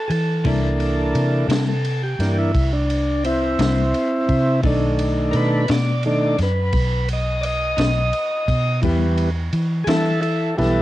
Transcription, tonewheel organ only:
0.08 0.12 G#4 medium
0.08 1.65 A4 medium
0.46 1.47 E3 medium
0.46 1.47 A#3 medium
0.46 1.47 D4 medium
1.68 2.02 A4 medium
2.03 2.37 G4 medium
2.20 2.52 E3 soft
2.20 2.52 A#3 soft
2.20 2.52 D4 soft
2.39 2.72 E4 medium
2.73 3.24 D4 medium
3.25 4.61 C4 medium
3.25 4.61 E4 loud
4.65 5.66 D#3 medium
4.65 5.66 A3 medium
4.65 5.66 D4 medium
5.31 5.36 A#4 medium
5.37 5.70 B4 loud
5.72 6.05 D5 medium
6.06 6.37 D#3 medium
6.06 6.37 A3 soft
6.06 6.37 D4 soft
6.06 6.40 D5 medium
6.43 7.09 B4 medium
7.13 7.45 D#5 medium
7.41 7.45 D5 medium
7.46 8.81 D#5 loud
8.82 9.29 E3 medium
8.82 9.30 G3 medium
8.82 9.30 B3 medium
9.84 10.20 E4 medium
9.84 9.88 G#4 medium
9.84 10.21 A4 loud
10.22 10.55 E4 medium
10.22 10.57 A4 medium
10.57 10.81 E3 medium
10.57 10.81 G3 soft
10.57 10.81 B3 medium
10.57 10.81 E4 medium
10.57 10.81 A4 medium

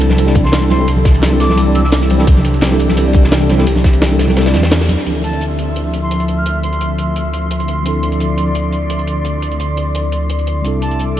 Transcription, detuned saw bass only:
0.00 0.86 C2 loud
0.88 2.26 C2 loud
2.27 3.66 C2 loud
3.67 4.36 C2 loud
4.37 4.56 C2 medium
4.54 4.97 E2 medium
5.07 10.63 D2 medium
10.65 11.20 C2 medium

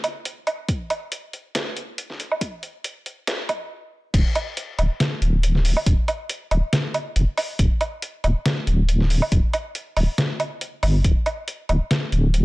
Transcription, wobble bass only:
4.14 4.25 D1 loud
4.79 4.89 D1 medium
5.22 5.75 D1 medium
5.86 5.97 D1 loud
6.51 6.62 D1 medium
7.16 7.27 F1 loud
7.59 7.70 D1 loud
8.24 8.35 D1 medium
8.67 9.21 D1 loud
9.32 9.43 D1 loud
9.97 10.07 D1 medium
10.83 11.03 G1 medium
11.05 11.15 D1 loud
11.69 11.80 D1 medium
12.12 12.45 D1 medium

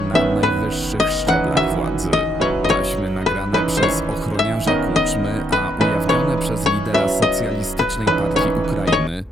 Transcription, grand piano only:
0.00 0.14 D#3 medium
0.00 0.16 E3 medium
0.00 0.14 C#4 medium
0.00 0.16 D#4 medium
0.00 0.15 B4 medium
0.14 1.17 D#3 medium
0.14 1.18 B3 medium
0.14 1.18 C#4 medium
0.14 1.18 B4 medium
1.27 1.53 E3 medium
1.27 1.53 C#4 medium
1.27 1.53 D#4 medium
1.27 1.54 B4 medium
1.55 2.33 D#3 medium
1.55 2.33 E3 medium
1.55 2.33 C#4 medium
1.55 2.33 F#4 medium
2.40 3.44 F#3 medium
2.40 3.44 C#4 medium
2.40 3.44 E4 medium
2.40 3.44 B4 medium
3.53 3.79 E3 medium
3.53 3.79 C#4 medium
3.53 3.80 D#4 medium
3.53 3.80 B4 medium
3.81 3.90 D#3 medium
3.81 4.59 C#4 medium
3.81 4.60 D#4 medium
3.81 4.60 B4 medium
3.88 4.62 E3 medium
4.67 5.70 D#3 medium
4.67 5.70 B3 medium
4.67 5.71 C#4 medium
4.67 5.71 A#4 medium
5.80 6.06 E3 medium
5.80 6.06 C#4 medium
5.80 6.06 D#4 medium
5.80 6.06 B4 medium
6.08 6.86 E3 medium
6.08 6.86 C#4 medium
6.08 6.86 D#4 medium
6.08 6.86 B4 medium
6.93 7.97 F#3 medium
6.93 7.97 C#4 medium
6.93 7.97 E4 medium
6.93 7.97 B4 medium
8.06 8.32 E3 medium
8.06 8.33 C#4 medium
8.06 8.33 D#4 medium
8.06 8.33 B4 medium
8.34 8.43 D#3 medium
8.34 9.07 C#4 medium
8.34 9.07 D#4 medium
8.34 9.07 B4 medium
8.41 9.07 E3 medium

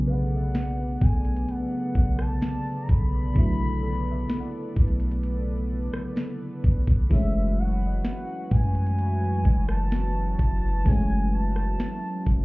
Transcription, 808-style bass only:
0.00 0.98 B1 loud
1.02 1.47 B1 loud
1.96 2.40 B1 loud
2.89 3.34 B1 loud
3.36 4.26 B1 loud
4.77 5.90 B1 loud
6.64 6.87 B1 loud
6.88 7.10 B1 loud
7.11 8.01 F#1 loud
8.52 9.42 F#2 loud
9.45 10.35 F#1 loud
10.39 10.84 F#1 loud
10.86 11.76 F#1 loud
12.27 12.44 F#1 loud

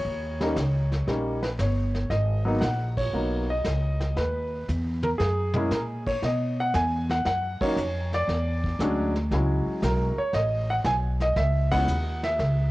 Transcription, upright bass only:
0.05 0.55 D#2 medium
0.56 1.06 C#2 medium
1.07 1.57 A#1 medium
1.59 2.09 G1 medium
2.10 2.60 G#1 medium
2.62 3.12 A#1 medium
3.13 3.63 B1 medium
3.66 4.15 C#2 medium
4.17 4.67 D#2 medium
4.68 5.18 E2 medium
5.19 5.69 F#2 medium
5.71 6.21 A#2 medium
6.22 6.72 B2 medium
6.74 7.24 E2 medium
7.25 7.58 F#2 medium
7.61 muted upright bass stroke soft
7.76 8.26 F2 medium
8.28 8.78 E2 medium
8.79 9.29 D2 medium
9.31 9.64 C#2 medium
9.67 muted upright bass stroke soft
9.82 10.15 B1 medium
10.17 muted upright bass stroke soft
10.33 10.83 A1 medium
10.85 11.35 B1 medium
11.36 11.86 C#2 medium
11.87 12.38 D#2 medium
12.39 12.71 C#2 medium

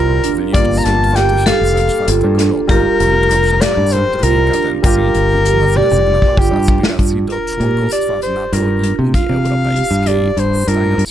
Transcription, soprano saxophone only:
0.00 0.39 A#4 medium
0.53 0.80 D5 medium
0.78 0.86 A#5 medium
0.84 1.17 A5 loud
1.15 1.48 G5 medium
1.47 2.08 F5 medium
2.70 3.62 A#4 loud
3.61 3.94 D5 medium
3.92 4.15 C5 loud
4.15 4.24 C5 medium
4.23 4.69 A#4 loud
4.84 5.78 A#4 loud
5.76 6.40 D5 loud
6.38 6.84 G4 medium
7.32 7.88 A#4 medium
7.92 8.20 D5 medium
8.23 8.55 C5 medium
8.53 8.99 A#4 medium
9.15 10.09 F5 medium
10.08 10.40 D5 medium
10.39 10.70 C5 medium
10.68 11.05 A#4 medium

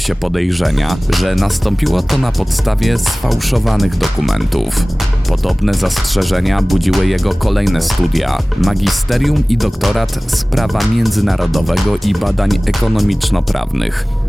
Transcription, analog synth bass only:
0.90 0.98 E1 loud
1.02 1.10 E1 medium
1.38 1.46 E1 loud
1.50 1.58 E1 medium
1.86 1.95 E1 medium
1.99 2.07 E1 medium
2.35 2.43 E1 medium
2.47 2.55 E1 medium
2.83 2.91 E1 loud
2.95 3.04 E1 medium
3.32 3.40 E1 loud
3.44 3.52 E1 medium
3.80 3.88 E1 medium
3.92 4.00 E1 medium
4.28 4.37 E1 loud
4.41 4.49 E1 medium
4.77 4.85 E1 loud
4.89 4.97 E1 medium
5.25 5.33 E1 loud
5.37 5.45 E1 medium
5.73 5.82 E1 loud
5.86 5.94 E1 medium
6.22 6.30 E1 medium
6.34 6.42 E1 medium
6.70 6.79 E1 loud
6.83 6.91 E1 medium
7.19 7.27 E1 loud
7.31 7.39 E1 medium
7.67 7.75 D1 medium
7.79 7.87 E2 medium
8.15 8.24 E1 medium
8.28 8.36 E1 medium
8.64 8.72 E1 loud
8.76 8.84 E1 medium
9.12 9.21 E1 medium
9.24 9.33 E1 medium
9.60 9.69 E1 loud
9.73 9.81 E1 medium
10.09 10.17 E1 medium
10.21 10.29 E1 medium
10.57 10.66 E1 loud
10.70 10.78 E1 medium
11.06 11.14 E1 loud
11.18 11.26 E1 medium
11.54 11.62 E1 medium
11.66 11.74 E1 medium
12.02 12.11 E1 medium
12.15 12.23 E1 medium
12.51 12.59 E1 loud
12.63 12.71 E1 medium
12.99 13.08 E1 loud
13.12 13.20 E1 medium
13.48 13.53 E1 loud

